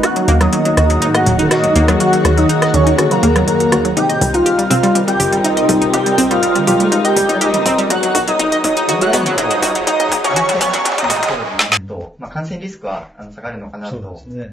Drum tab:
HH |x-x-x-x-x-x-x-x-x-x-x-x-x-x-x-x-|x-x-x-x-x-x-x-x-x-x-x-x-x-x-x-x-|x-x-o-x-x-x-o-x-x-x-o-x-x-x-o-x-|x-x-o-x-x-x-o-x-x-x-o-x-x-x-o-x-|
SD |r-----r-----r-----r-----r-----r-|----r-----r-----r-----r-----r---|--------------------------------|--------------------------------|
T2 |--------------------------------|--------------------------------|o-----o-----o---o-----------o---|o-----------o---o-----o-----o---|

HH |x-x-o-x-x-x-o-x-x-x-o-x-x-x-o-x-|x-x-o-x-x-x-o-x-x-x-o-x---------|
SD |--------------------------------|----------------------------o-o-|
T2 |o---o---o---o---o---o---o---o---|o-o-o-o-o-o-o-o-oooooooo--------|